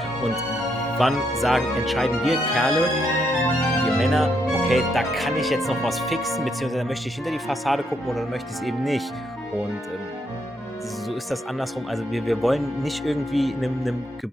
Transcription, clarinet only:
X:1
M:2/4
L:1/16
Q:1/4=105
K:Bbm
V:1 name="Clarinet"
d2 g2 f3 e | d2 c e d2 e f | g2 a4 b2 | =a f =g f =e2 z2 |
d2 f2 e c d c | B6 z2 | B,2 F2 E3 D | C2 B,2 C4 |
B,2 E2 =D3 _C | B,2 A,2 B,4 | D8- | D8 |]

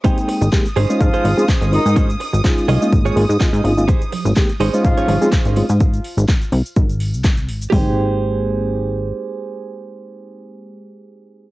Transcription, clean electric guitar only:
X:1
M:4/4
L:1/16
Q:"Swing 16ths" 1/4=125
K:Ab
V:1 name="Clean electric guitar"
[EGAc] z4 z [DEAc]2 z [DEAc] z2 [DEAc]2 z2 | [DFAc] z4 z [DFAe]2 z [EFAd] z2 [EFAe]2 z2 | [EGAc] z4 z [DEAc]2 z [DEAd] z2 [DEAc]2 z2 | z16 |
[GAc]16- | [GAc]16 |]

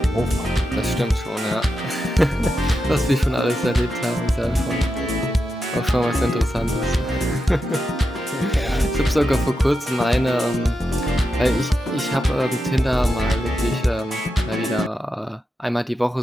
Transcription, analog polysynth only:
X:1
M:4/4
L:1/16
Q:"Swing 16ths" 1/4=113
K:Fmix
V:1 name="Analog polysynth"
[F,B,CEG]2 [F,B,CEG]4 [F,B,CEG] z4 z [F,B,CEF]4 | z2 [F,B,CDa]4 [F,B,CDA] z2 [F,B,CDA] [F,B,CDa]6 | z2 [=E,A,=B,^C^g]4 [E,A,B,C^G] z4 z [E,A,B,C_G]4 | z2 [F,B,CEG]4 [F,B,CEG] z2 [F,B,CEG] [F,B,CEG]6- |
[F,B,CEG]2 [F,B,CEG]4 [F,B,CEG] z4 z [F,B,CEF]4 | z2 [F,B,CDa]4 [F,B,CDA] z2 [F,B,CDA] [F,B,CDa]6 | z2 [=E,A,=B,^C^g]4 [E,A,B,C^G] z4 z [E,A,B,C_G]4 |]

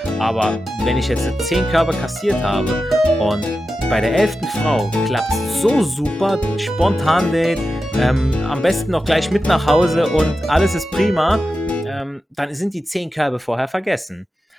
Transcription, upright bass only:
X:1
M:4/4
L:1/8
Q:"Swing" 1/4=160
K:A
V:1 name="Upright bass" clef=bass
F,,4 C,,4 | B,,,4 F,,,4 | E,,4 B,,,4 | A,,,4 E,,4 |
A,,2 G,,2 F,,2 E,, z | A,,,2 C,,2 G,,, z A,,,2 | D,,2 C,,2 B,,,2 D,,2 | E,, z F,, z E,,2 G,,2 |]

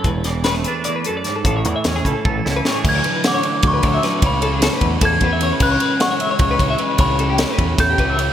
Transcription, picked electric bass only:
X:1
M:7/8
L:1/16
Q:1/4=152
K:A
V:1 name="Picked electric bass" clef=bass
E,,,8 z6 | A,,,2 E,, z E,,2 C,, z A,,,2 C,,2 z2 | D,,2 z6 D,,2 D,,2 z2 | C,,6 E,,2 E,,2 E,,4 |
C,,2 z6 C,,2 C,,2 z2 | C,,6 E,,2 E,,2 C,,4 |]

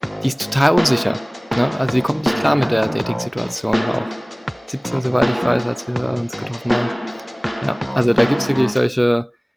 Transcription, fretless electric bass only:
X:1
M:4/4
L:1/16
Q:"Swing 16ths" 1/4=81
K:Ab
V:1 name="Fretless electric bass" clef=bass
A,,, z A,,, z6 z C,, C,, A,,,2 E,, E,, | B,,, z B,,, z6 z B,,, A,,, z F,, z2 | A,,, z A,,, z6 z C,, C,,3 A,, z |]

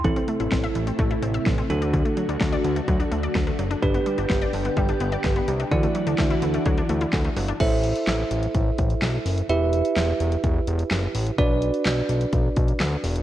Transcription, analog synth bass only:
X:1
M:4/4
L:1/16
Q:1/4=127
K:Ador
V:1 name="Analog synth bass" clef=bass
A,,,2 z A,,, A,,,2 A,,,2 A,,,2 A,,,2 A,,,2 D,,2- | D,,2 z D,, D,,2 D,,2 D,,2 D,,2 D,,2 F,,,2 | G,,,2 z G,,, G,,,2 G,,,2 G,,,2 G,,,2 G,,,2 C,,2 | D,,2 z D,, D,,2 D,,2 D,,2 D,,2 D,,2 G,,,2 |
A,,,4 A,,,2 A,,,2 A,,,2 A,,,2 B,,,2 F,,,2 | E,,,4 E,,,2 E,,,2 E,,,2 E,,,2 F,,,2 A,,,2 | B,,,4 B,,,2 B,,,2 B,,,2 B,,,2 D,,2 E,,,2 |]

